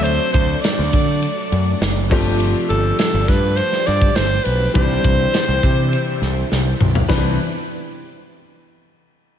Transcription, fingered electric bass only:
\new Staff \with { instrumentName = "Fingered electric bass" } { \clef bass \time 4/4 \key c \major \tempo 4 = 102 d,8 d,8 r16 d,16 d8. r16 fis,8 fis,,8 g,,8~ | g,,8 g,,8 r16 g,,16 g,8. r16 g,8 g,,8 b,,8 | c,8 c,8 r16 c,16 c8. r16 c,8 c,8 b,,8 | c,8 r2. r8 | }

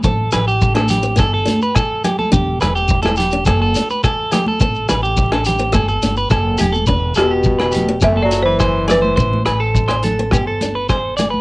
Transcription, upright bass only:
\new Staff \with { instrumentName = "Upright bass" } { \clef bass \time 4/4 \key e \minor \tempo 4 = 105 a,,8 a,,4. g,,8 r4. | e,,8 e,,4. fis,,8 r4. | a,,8 a,,4. g,,8 g,,8 fis,,8 e,,8 | e,,8 e,,4. fis,,2 |
a,,8 a,,4. g,,2 | }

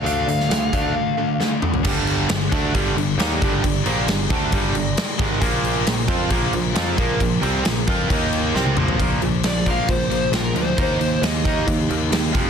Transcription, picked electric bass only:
\new Staff \with { instrumentName = "Picked electric bass" } { \clef bass \time 4/4 \key g \minor \tempo 4 = 134 d,8 d,8 d,8 d,8 r2 | g,,4 g,,8 d,8 g,,8 g,,8 ees,8 g,,8 | g,,8 bes,,8 g,,8 d,8 g,,8 g,,8 r8 aes,,8 | bes,,4 bes,,8 f,8 bes,,8 bes,,8 f,8 bes,,8 |
bes,,8 c,8 bes,,8 f,8 ees,4 c,8 bes,,8 | bes,,8 bes,,8 bes,,8 bes,,8 bes,,4 bes,,8 d,8 | ees,4 ees,4 ees,8 ees,8 ees,8 f,,8 | }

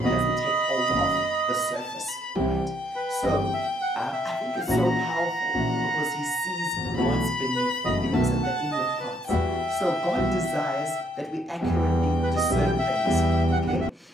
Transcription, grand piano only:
\new Staff \with { instrumentName = "Grand piano" } { \clef bass \time 4/4 \key e \minor \tempo 4 = 104 << { <b,, b, dis fis b fis'>8 r4 <fis,, fis, dis fis b fis'>8 r2 | <c, c e g c' g'>8 r4 <g,, g, e g c' g'>8 r2 | <ais,, ais, e ais cis' fis'>8 r4 <ais,, ais, e ais cis' fis'>8 r2 | <b,, b, e a b fis'>8 r4 <fis,, fis, e a b fis'>8 <b,, b, dis a b fis'>8 r4. |
<e, e g b fis'>8 r4 <b,, b, e g b fis'>8 r2 | <e, e g b g'>4. <b,, b, e g b g'>8 r8 <e, e g b g'>4. | } \\ { r1 | r1 | r2. r8 r32 gis,,32 a,,32 ais,,32 | r1 |
r1 | r2. r8 r32 fis,,32 g,,32 r32 | } >> }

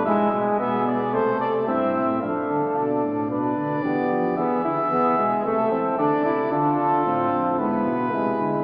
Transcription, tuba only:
\new Staff \with { instrumentName = "Tuba" } { \clef bass \time 4/4 \key d \minor \tempo 4 = 111 gis,8 b,8 b,4 c4 g,8 a,8 | f,8 d8 b,8 a,8 b,8 d8 e8 f8 | e8 d8 e8 b,8 c8 e8 d8 c8 | \key d \dorian d8 d8 a,8 f,8 gis,8 b,8 c8 d8 | }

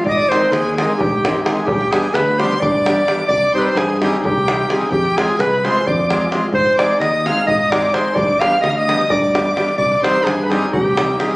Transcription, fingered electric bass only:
\new Staff \with { instrumentName = "Fingered electric bass" } { \clef bass \time 7/8 \tempo 4 = 130 aes,8 r8 ees,4 aes,4. | g,8 r8 d,4 g,4. | c,8 r8 g,4 c,4. | f,8 r8 c,4 f,4. |
aes,8 r8 ees,4 aes,4. | g,8 r8 d,4 g,4. | c,8 r8 g,4 c,4. | }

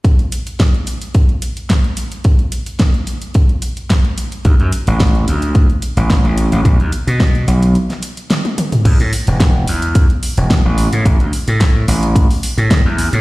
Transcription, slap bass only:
\new Staff \with { instrumentName = "Slap bass" } { \clef bass \time 4/4 \key d \major \tempo 4 = 109 r1 | r1 | d,16 fis,16 r16 a,,8. d,8. r8 a,,8 a,,8 a,,16 | b,,16 dis,16 r16 b,8. b,,8 r2 |
e,16 a,16 r16 e,,8. e,8. r8 e,,8 a,,8 a,16 | a,,16 d,16 r16 a,8. a,,8. r8 a,8 e,8 a,16 | }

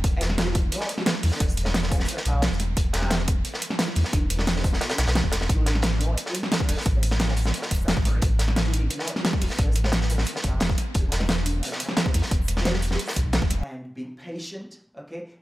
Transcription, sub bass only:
\new Staff \with { instrumentName = "Sub bass" } { \clef bass \time 4/4 \key e \phrygian \tempo 4 = 176 e,,2 r4. e,16 r16 | e,,2 r8 b,,16 b,,8 e,,8. | e,,2 r4. e,16 r16 | e,,2 r8 b,,16 b,,8 e,,8. |
a,,2 r4. e,,16 r16 | a,,2 r8 e,,16 e,,8 a,,8. | a,,2 r4. e,,16 r16 | a,,2 r8 g,,16 e,,8. r8 |
e,,2 r4. e,16 r16 | e,,2 r8 b,,16 b,,8 e,,8. | }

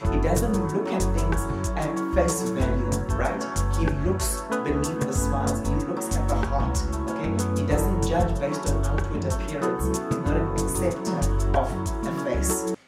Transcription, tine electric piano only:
\new Staff \with { instrumentName = "Tine electric piano" } { \time 4/4 \key fis \minor \tempo 4 = 94 <fis e' a'>2.~ <fis e' a'>8 <fis e' a'>8 | <a cis' b'>2. <a cis' b'>8 r8 | <a cis' b'>2.~ <a cis' b'>8 <a cis' b'>8 | <fis e' a'>2. <fis e' a'>8 r8 |
<fis e' a'>2.~ <fis e' a'>8 <fis e' a'>8 | }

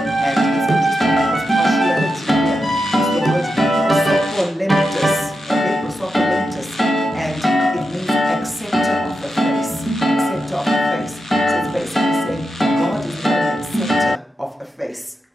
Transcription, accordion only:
\new Staff \with { instrumentName = "Accordion" } { \time 4/4 \key d \major \tempo 4 = 186 g''4 g''4 g''8 g''4 e''8 | fis''8 g''4 a''4 r4. | b''4 b''8.~ b''32 a''32 g''8 fis''8 e''4 | <d'' g'' b''>8 <d'' g'' b''>8 r4. <d'' g'' b''>8 r8 <d'' g'' b''>8 |
r1 | r1 | r1 | r1 |
r1 | r1 | r1 | }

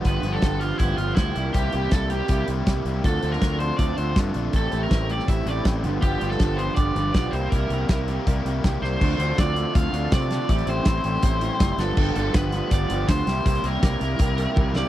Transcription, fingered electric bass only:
\new Staff \with { instrumentName = "Fingered electric bass" } { \clef bass \time 4/4 \key d \minor \tempo 4 = 161 g,,8 g,,8 g,,4 g,,8 g,,8 d,8 c,8 | c,8 c,8 c,4 c,8 c,8 c,8 c,8 | d,8 d,8 d,4 d,8 d,8 g,8 bes,,8 | a,,8 a,,8 a,,4 a,,8 a,,8 a,,8 g,,8 |
g,,8 g,,8 g,,4 g,,8 g,,8 b,,8 c,8 | c,8 c,8 c,4 c,8 c,8 c,8 c,8 | d,8 d,8 d,4 d,8 d,8 c4 | a,,8 a,,8 a,,8 a,,8 a,,4 fis,,8 g,,8 |
g,,8 g,,8 g,,4 g,,8 g,,8 d,8 c,8 | c,8 c,8 c,8 c,8 c,4 c,4 | }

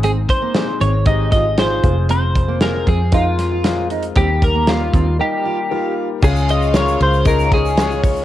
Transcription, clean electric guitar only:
\new Staff \with { instrumentName = "Clean electric guitar" } { \time 4/4 \key des \lydian \tempo 4 = 116 aes'8 c''4 des''8 ees''8 ees''8 c''4 | c''4 bes'8 aes'8 f'4. r8 | g'8 bes'8 f'4 g'4. r8 | aes'8 ees''8 des''8 c''8 bes'8 aes'4 r8 | }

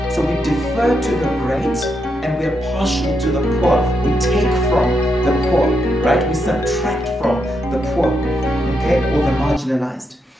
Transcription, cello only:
\new Staff \with { instrumentName = "Cello" } { \time 6/4 \key gis \minor \tempo 4 = 150 r2 r8 b8 cis'8 r8 ais8 r8 cis'8 r8 | r2 r8 ais8 b8 r8 gis8 r8 b8 r8 | r2 r8 ais8 b8 r8 gis8 r8 b8 r8 | ais8 r2 b8 cis'8 r8 ais8 r8 cis'8 r8 | }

